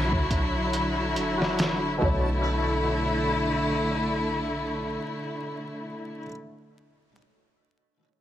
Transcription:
Already playing: 808-style bass B1, string section D3 F#3 E4, harpsichord F#4 D5 E5, synth texture A4
0.12 kick
0.31 kick, closed hi-hat
0.73 closed hi-hat
1.16 808-style bass F#1, closed hi-hat
1.38 harpsichord F#4 D5
1.42 snare
1.46 harpsichord E5
1.59 snare, closed hi-hat
1.98 harpsichord B2 A3, string section E4
2.02 808-style bass B1, string section D3 A3, harpsichord C#5, kick
2.07 harpsichord D5

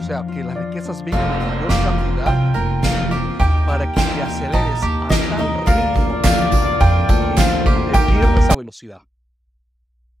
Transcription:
Already playing: steel-string acoustic guitar F3 D4 F4, upright piano F5
0.00 steel-string acoustic guitar F2
0.28 steel-string acoustic guitar F4
0.55 steel-string acoustic guitar F3, upright piano D5
0.85 steel-string acoustic guitar D4
1.12 upright bass F1, twelve-string acoustic guitar F2 C3 F3 A#3 C4 F4, five-string banjo A4, upright piano F5, kick, crash
1.40 twelve-string acoustic guitar F3 A#3 C4 F4
1.69 upright bass F1, twelve-string acoustic guitar F2 C3 F3 A#3 C4 F4, five-string banjo G4, upright piano F5, kick, snare
1.98 twelve-string acoustic guitar F3 A#3 C4 F4
2.26 upright bass C2, twelve-string acoustic guitar F3 A#3 C4 F4, five-string banjo F4, upright piano G5, kick
2.54 upright bass F1, twelve-string acoustic guitar F3 A#3 C4 F4, five-string banjo A#4
2.83 twelve-string acoustic guitar F2 C3 F3 A#3 C4 F4, upright piano F5, kick, snare
3.11 twelve-string acoustic guitar F3 A#3 C4 F4, five-string banjo G4
3.40 upright bass D#2, twelve-string acoustic guitar D#3 A#3 D#4 G4, five-string banjo G4, upright piano G5, kick
3.68 twelve-string acoustic guitar A#3 D#4 G4
3.96 upright bass D#2, twelve-string acoustic guitar D#3 A#3 D#4 G4, five-string banjo F4, upright piano G5, kick, snare
4.25 twelve-string acoustic guitar A#3 D#4 G4
4.52 upright bass A#1, twelve-string acoustic guitar D#3 A#3 D#4 G4, five-string banjo D#4, upright piano A5, kick
4.81 upright bass D#2, twelve-string acoustic guitar A#3 D#4 G4, five-string banjo G4
5.09 twelve-string acoustic guitar D#3 A#3 D#4 G4, upright piano D#5, kick, snare
5.37 twelve-string acoustic guitar A#3 D#4 G4, five-string banjo D#4
5.66 upright bass D2, felt piano D2 D3 F3 A#3 D4 A#4, twelve-string acoustic guitar D3 F3 A#3 D4 F4, five-string banjo A#4, trumpet D5, upright piano F5, kick, tambourine
5.94 felt piano F3 A#3 D4 A#4, twelve-string acoustic guitar A#3 D4 F4, kick, tambourine
6.23 upright bass D2, twelve-string acoustic guitar D3 F3 A#3 D4 F4, felt piano F3 A#3 D4 G4, five-string banjo G4, upright piano F5, kick, snare, clap, tambourine
6.51 felt piano F3 A#3 D4 A#4, twelve-string acoustic guitar A#3 D4 F4, kick, tambourine
6.80 upright bass F2, twelve-string acoustic guitar F3 A#3 D4 F4, felt piano F3 A#3 D4 A#4, five-string banjo F4, upright piano G5, kick, tambourine
7.08 upright bass D2, felt piano F3 A#3 D4 A#4, twelve-string acoustic guitar A#3 D4 F4, five-string banjo A4, kick, tambourine
7.36 twelve-string acoustic guitar D3 F3 A#3 D4 F4, felt piano F3 A#3 D4 C5, trumpet C5, upright piano F5, kick, snare, clap, tambourine
7.65 felt piano F3 A#3 D4 A4, twelve-string acoustic guitar A#3 D4 F4, five-string banjo G4, kick
7.93 upright bass D#2, felt piano D#2 D#3 G3 A#3 D#4 A#4, twelve-string acoustic guitar D#3 A#3 D#4 G4, five-string banjo G4, trumpet A#4, upright piano G5, kick, tambourine
8.08 kick
8.22 felt piano G3 A#3 D#4 A#4, twelve-string acoustic guitar A#3 D#4 G4, kick
8.37 kick
8.50 upright bass D#2, twelve-string acoustic guitar D#3 A#3, felt piano G3, five-string banjo F4, upright piano G5, kick, snare, clap, tambourine

